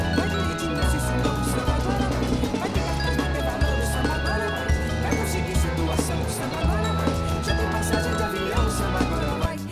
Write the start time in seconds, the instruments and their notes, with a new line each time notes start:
Already playing: picked electric bass E2, overdriven electric guitar E3 G#3 B3 E4 G#4, glockenspiel G#6
0.05 clean electric guitar F#5
0.13 clean electric guitar E5, glockenspiel F#6
0.18 snare, ride
0.27 clean electric guitar C#5
0.34 glockenspiel E6
0.40 snare, ride
0.50 clean electric guitar G#4
0.60 clean electric guitar C#5, ride
0.70 clean electric guitar B4
0.78 overdriven electric guitar B2 D#3, clean electric guitar C#5, glockenspiel F#6
0.82 picked electric bass B1, overdriven electric guitar F#3 B3 D#4 A4, kick, ride
1.03 clean electric guitar D#5, ride
1.14 clean electric guitar B4
1.23 clean electric guitar G#4, glockenspiel D#6, snare, ride
1.46 clean electric guitar A4, snare
1.55 clean electric guitar B4, snare
1.66 picked electric bass B1, overdriven electric guitar B2 D#3 F#3 B3 D#4 A4, clean electric guitar D#5, kick, snare
1.78 clean electric guitar B4, snare
1.89 snare
1.99 clean electric guitar D#5, snare
2.10 clean electric guitar C#5, snare
2.22 clean electric guitar B4, snare
2.32 snare
2.42 clean electric guitar G#4, snare
2.54 clean electric guitar A4, snare
2.64 clean electric guitar C#5, snare
2.74 picked electric bass C#2, overdriven electric guitar C#3 G#3 C#4 E4 G#4, clean electric guitar E5, kick, crash
2.97 clean electric guitar C#5, glockenspiel G#6, ride
3.07 clean electric guitar B4
3.19 clean electric guitar C#5, snare, ride
3.39 clean electric guitar E5, ride
3.51 clean electric guitar D#5
3.60 picked electric bass C#2, overdriven electric guitar C#3 G#3 C#4 E4 G#4, clean electric guitar E5, glockenspiel G#6, kick, snare, ride
3.72 clean electric guitar C#5
3.83 ride
3.93 clean electric guitar F#5
4.04 clean electric guitar E5, glockenspiel F#6, snare, ride
4.15 clean electric guitar C#5
4.26 glockenspiel G#6, ride
4.37 clean electric guitar G#4
4.47 clean electric guitar C#5, ride
4.58 clean electric guitar B4
4.68 picked electric bass D#2, overdriven electric guitar D#3 F#3 B3 F#4 A4, clean electric guitar C#5, glockenspiel B6, kick, ride
4.89 clean electric guitar D#5, ride
5.01 clean electric guitar B4
5.11 clean electric guitar G#4, glockenspiel C#7, snare, ride
5.34 clean electric guitar A4, snare, ride
5.44 clean electric guitar B4
5.54 picked electric bass D#2, overdriven electric guitar D#3 F#3 B3 F#4 A4, clean electric guitar D#5, kick, snare, ride
5.65 clean electric guitar B4
5.77 snare, ride
5.87 clean electric guitar D#5
5.98 clean electric guitar C#5, snare, ride
6.08 clean electric guitar B4
6.21 ride
6.31 clean electric guitar G#4
6.41 clean electric guitar A4, snare, ride
6.51 clean electric guitar C#5
6.62 picked electric bass E2, overdriven electric guitar E3 G#3 B3 E4 G#4, clean electric guitar E5, kick, ride
6.84 clean electric guitar C#5, glockenspiel E6, ride
6.93 clean electric guitar B4
7.05 clean electric guitar C#5, snare, ride
7.28 clean electric guitar E5, snare, ride
7.37 clean electric guitar D#5
7.48 picked electric bass E2, overdriven electric guitar E3 G#3 B3 E4 G#4, clean electric guitar E5, glockenspiel G#6, kick, ride
7.60 clean electric guitar C#5
7.72 ride
7.82 clean electric guitar F#5
7.92 clean electric guitar E5, glockenspiel F#6, snare, ride
8.04 clean electric guitar C#5
8.13 glockenspiel E6, ride
8.25 clean electric guitar G#4
8.35 clean electric guitar C#5, ride
8.46 clean electric guitar B4
8.55 picked electric bass B1, overdriven electric guitar B2 D#3 F#3 B3 D#4 A4, clean electric guitar C#5, glockenspiel D#6, kick, ride
8.77 clean electric guitar D#5, snare, ride
8.89 clean electric guitar B4
9.00 clean electric guitar G#4, snare, ride
9.21 clean electric guitar A4, snare, ride
9.31 clean electric guitar B4
9.41 overdriven electric guitar D#4 A4, clean electric guitar D#5